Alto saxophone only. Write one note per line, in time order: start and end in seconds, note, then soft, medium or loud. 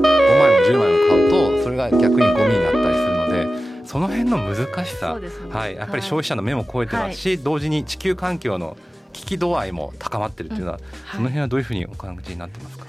0.04 0.20 D#5 loud
0.19 0.60 C#5 loud
0.58 0.73 B4 loud
0.73 1.62 G#4 medium
2.21 2.32 D#5 loud
2.32 2.49 C#5 loud
2.32 2.37 D#5 medium
2.47 2.76 B4 loud
2.75 3.55 D#5 loud
4.37 4.53 D#5 loud
4.52 4.92 C#5 loud
4.90 5.05 B4 loud
5.05 5.94 G#4 medium
6.53 6.69 D#5 loud
6.68 7.06 C#5 loud
7.06 7.35 B4 medium
7.33 7.87 C#5 medium